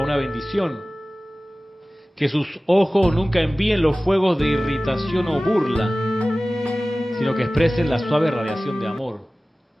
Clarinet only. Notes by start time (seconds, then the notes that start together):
Already playing: A4
4.40 A4
4.85 G4
5.08 F4
5.32 G4
5.76 A4
6.23 B4
6.29 A4
6.36 B4
7.13 A#4
7.27 A4
7.58 B4
8.03 A4
8.50 G4